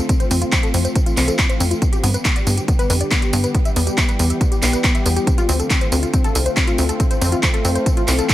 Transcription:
0.09 synth pluck C4, kick, closed hi-hat, tambourine
0.20 synth pluck C5, closed hi-hat, tambourine
0.31 analog synth bass F2, synth pluck C4, open hi-hat, tambourine
0.42 synth pluck F4, closed hi-hat, tambourine
0.52 synth pluck C4, kick, clap, closed hi-hat, tambourine
0.63 synth pluck A4, closed hi-hat, tambourine
0.74 analog synth bass F2, synth pluck C4, open hi-hat, tambourine
0.85 synth pluck C5, closed hi-hat, tambourine
0.95 synth pluck C4, kick, closed hi-hat, tambourine
1.06 synth pluck F4, closed hi-hat, tambourine
1.17 analog synth bass C2, synth pluck C4, clap, open hi-hat, tambourine
1.28 synth pluck A4, closed hi-hat, tambourine
1.39 synth pluck C4, kick, clap, closed hi-hat, tambourine
1.49 synth pluck C5, closed hi-hat, tambourine
1.60 analog synth bass F2, synth pluck C4, open hi-hat, tambourine
1.71 synth pluck F4, closed hi-hat, tambourine
1.82 synth pluck B3, kick, closed hi-hat, tambourine
1.93 synth pluck G4, closed hi-hat, tambourine
2.03 analog synth bass G2, synth pluck B3, open hi-hat, tambourine
2.14 synth pluck B4, closed hi-hat, tambourine
2.25 synth pluck B3, kick, clap, closed hi-hat, tambourine
2.36 synth pluck D5, closed hi-hat, tambourine
2.47 analog synth bass G2, synth pluck B3, open hi-hat, tambourine
2.57 synth pluck G4, closed hi-hat, tambourine
2.68 synth pluck B3, kick, closed hi-hat, tambourine
2.79 synth pluck B4, closed hi-hat, tambourine
2.90 analog synth bass F2, synth pluck B4, open hi-hat, tambourine
3.01 synth pluck D5, closed hi-hat, tambourine
3.11 synth pluck B3, kick, clap, closed hi-hat, tambourine
3.22 synth pluck G4, closed hi-hat, tambourine
3.33 analog synth bass G2, synth pluck B3, open hi-hat, tambourine
3.44 synth pluck B4, closed hi-hat, tambourine
3.55 synth pluck B3, kick, closed hi-hat, tambourine
3.65 synth pluck E5, closed hi-hat, tambourine
3.76 analog synth bass E2, synth pluck B3, open hi-hat, tambourine
3.87 synth pluck G4, closed hi-hat, tambourine
3.98 synth pluck B3, kick, clap, closed hi-hat, tambourine
4.09 synth pluck B4, closed hi-hat, tambourine
4.19 analog synth bass E2, synth pluck B3, open hi-hat, tambourine
4.30 synth pluck E5, closed hi-hat, tambourine
4.41 synth pluck B3, kick, closed hi-hat, tambourine
4.52 synth pluck G4, closed hi-hat, tambourine
4.62 analog synth bass B1, synth pluck B3, clap, open hi-hat, tambourine
4.73 synth pluck B4, closed hi-hat, tambourine
4.84 synth pluck B3, kick, clap, closed hi-hat, tambourine
4.95 synth pluck E5, closed hi-hat, tambourine
5.06 analog synth bass E2, synth pluck B3, open hi-hat, tambourine
5.16 synth pluck G4, closed hi-hat, tambourine
5.27 synth pluck C4, kick, closed hi-hat, tambourine
5.38 synth pluck F4, closed hi-hat, tambourine
5.49 analog synth bass D2, synth pluck C4, open hi-hat, tambourine
5.60 synth pluck A4, closed hi-hat, tambourine
5.70 synth pluck C4, kick, clap, closed hi-hat, tambourine
5.81 synth pluck C5, closed hi-hat, tambourine
5.92 analog synth bass D2, synth pluck C4, open hi-hat, tambourine
6.03 synth pluck F4, closed hi-hat, tambourine
6.14 synth pluck C4, kick, closed hi-hat, tambourine
6.24 synth pluck A4, closed hi-hat, tambourine
6.35 analog synth bass C2, synth pluck A4, open hi-hat, tambourine
6.46 synth pluck C5, closed hi-hat, tambourine
6.57 synth pluck C4, kick, clap, closed hi-hat, tambourine
6.67 synth pluck F4, closed hi-hat, tambourine
6.78 analog synth bass D2, synth pluck C4, open hi-hat, tambourine
6.89 synth pluck A4, closed hi-hat, tambourine
7.00 synth pluck C4, kick, closed hi-hat, tambourine
7.11 synth pluck C5, closed hi-hat, tambourine
7.21 analog synth bass F2, synth pluck C4, open hi-hat, tambourine
7.32 synth pluck F4, closed hi-hat, tambourine
7.43 synth pluck C4, kick, clap, closed hi-hat, tambourine
7.54 synth pluck A4, closed hi-hat, tambourine
7.65 analog synth bass F2, synth pluck C4, open hi-hat, tambourine
7.75 synth pluck C5, closed hi-hat, tambourine
7.86 synth pluck C4, kick, closed hi-hat, tambourine
7.97 synth pluck F4, closed hi-hat, tambourine
8.08 analog synth bass C2, synth pluck C4, clap, open hi-hat, tambourine
8.19 synth pluck A4, closed hi-hat, tambourine
8.29 synth pluck C4, kick, clap, closed hi-hat, tambourine

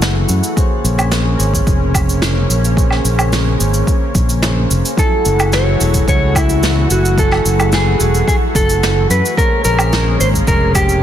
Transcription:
Already playing: fingered electric bass F#1, analog synth pad E3 A3 F#4, synth keys F#3 E4 G#4 A4
0.02 snare, cabasa
0.29 fingered electric bass F#2, cabasa
0.43 cabasa
0.56 analog synth pad C#3 A#3 C#4, synth keys A#3 G#4 C5 C#5, kick, cabasa
0.84 fingered electric bass A#1, cabasa
0.97 synth keys A#3 G#4 C5 C#5, cabasa, low woodblock
1.11 snare, cabasa
1.37 fingered electric bass G#1, synth keys A#3 G#4 C5 C#5, cabasa
1.54 kick, cabasa
1.67 fingered electric bass F1, kick, cabasa
1.94 kick, cabasa, low woodblock
2.09 cabasa
2.22 snare, cabasa
2.49 fingered electric bass A#1, cabasa
2.65 cabasa
2.76 synth keys A#3 G#4 C5 C#5, kick, cabasa
2.91 snare, low woodblock
3.05 fingered electric bass A#1, cabasa
3.18 synth keys A#3 G#4 C5 C#5, cabasa, low woodblock
3.33 snare, cabasa
3.58 fingered electric bass G#1, synth keys A#3 G#4 C5 C#5, cabasa
3.74 cabasa
3.87 kick, cabasa
4.15 fingered electric bass A#1, kick, cabasa
4.29 cabasa
4.42 synth keys A#3 G#4 C5 C#5, snare, cabasa
4.71 fingered electric bass F1, cabasa
4.85 cabasa
4.97 analog synth pad E3 A3 F#4, synth keys F#3 E4 A4 G#5, clean electric guitar A4, kick, cabasa
5.25 fingered electric bass F#1, cabasa
5.38 synth keys F#3 E4 G#4 A4, cabasa, low woodblock
5.52 clean electric guitar C#5, snare, cabasa
5.78 fingered electric bass E1, synth keys F#3 E4 G#4 A4, cabasa
5.94 kick, cabasa
6.08 fingered electric bass C#2, clean electric guitar C#5, kick, cabasa
6.35 clean electric guitar E4, kick, cabasa, low woodblock
6.49 cabasa
6.63 snare, cabasa
6.90 fingered electric bass F#1, clean electric guitar F#4, cabasa
7.05 cabasa
7.17 synth keys F#3 E4 A4 G#5, clean electric guitar A4, kick, cabasa
7.31 snare, low woodblock
7.45 fingered electric bass F#1, cabasa
7.58 synth keys F#3 E4 G#4 A4, cabasa, low woodblock
7.72 clean electric guitar G#4, snare, cabasa
7.98 fingered electric bass E1, synth keys F#3 E4 A4 G#5, cabasa
8.14 cabasa
8.28 clean electric guitar G#4, kick, cabasa
8.55 fingered electric bass F#1, clean electric guitar A4, kick, cabasa
8.69 cabasa
8.83 snare, cabasa
9.10 fingered electric bass F#2, clean electric guitar B4, cabasa
9.25 cabasa
9.37 analog synth pad C#3 G#3 A#3 C#4, synth keys A#3 G#4 C5 C#5, clean electric guitar A#4, kick, cabasa
9.65 fingered electric bass A#1, clean electric guitar A#4, cabasa
9.78 synth keys A#3 G#4 C5 C#5, cabasa, low woodblock
9.93 snare, cabasa
10.18 fingered electric bass G#1, synth keys G#3 A#3 C5 C#5, clean electric guitar C5, cabasa
10.34 kick, cabasa
10.47 fingered electric bass F1, clean electric guitar A#4, kick, cabasa
10.75 clean electric guitar G4, kick, cabasa, low woodblock
10.89 cabasa

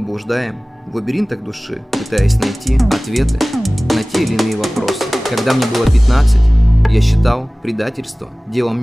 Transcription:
1.93 kick, snare, closed hi-hat
2.06 closed hi-hat
2.18 detuned saw bass A1, closed hi-hat
2.30 closed hi-hat
2.42 kick, snare, closed hi-hat
2.55 closed hi-hat
2.67 detuned saw bass A1, closed hi-hat
2.79 closed hi-hat, mid tom
2.92 kick, snare, closed hi-hat
3.04 closed hi-hat
3.16 detuned saw bass A1, closed hi-hat
3.29 closed hi-hat
3.41 kick, snare, closed hi-hat
3.53 closed hi-hat, mid tom
3.65 detuned saw bass G1, closed hi-hat
3.78 detuned saw bass E1, closed hi-hat
3.90 kick, snare, closed hi-hat
4.02 closed hi-hat
4.14 detuned saw bass D1, snare, closed hi-hat
4.27 closed hi-hat
4.39 kick, snare, closed hi-hat
4.52 closed hi-hat
4.64 detuned saw bass E1, snare, closed hi-hat
4.76 closed hi-hat, mid tom
4.88 kick, snare, closed hi-hat
5.01 snare, closed hi-hat
5.13 detuned saw bass F1, snare, closed hi-hat, mid tom
5.25 snare, closed hi-hat
5.37 kick, snare, closed hi-hat
5.50 snare, closed hi-hat
5.62 detuned saw bass F1, snare, closed hi-hat
5.75 detuned saw bass F1, snare, closed hi-hat
5.87 detuned saw bass A1, kick, crash
6.85 cross-stick

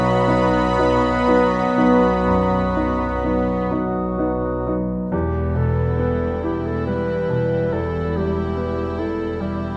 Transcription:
Already playing: double bass section B1, grand piano B1 F#3 B3 D#4, trombone section D#3 B3, bassoon F#3, viola section B3, french horn section B3, cello section B3, trumpet section F#4, violin section B4 B5, clarinet B4, flute D#6
0.28 grand piano F#3 B3 D#4
0.79 grand piano F#3 B3 D#4
1.27 grand piano F#3 B3 D#4
1.78 grand piano F#3 B3 D#4
2.27 grand piano F#2
2.76 grand piano F#3 B3 D#4
3.24 grand piano F#3 B3 D#4
3.71 grand piano F#3 B3 D#4
4.18 grand piano F#3 B3 D#4
4.67 grand piano F#3 B3 D#4
5.12 double bass section E1, grand piano E2, cello section E2, violin section B3, clarinet G4
5.55 grand piano B2, viola section G3 E4, clarinet A4, violin section G5
5.99 grand piano B3
6.43 double bass section E1, cello section E2, grand piano E4, violin section E4, clarinet G4
6.67 clarinet A4
6.87 grand piano G3, viola section G3 E4, clarinet B4, violin section G5
7.29 grand piano B2
7.72 double bass section E1, grand piano E2, cello section E2, violin section E4, clarinet A4
8.15 viola section G3 E4, grand piano G3, clarinet G4, violin section G5
8.57 grand piano B3
8.98 double bass section E1, cello section E2, grand piano E4, clarinet A4
9.40 viola section G3 E4, grand piano G3, clarinet G4, violin section G5

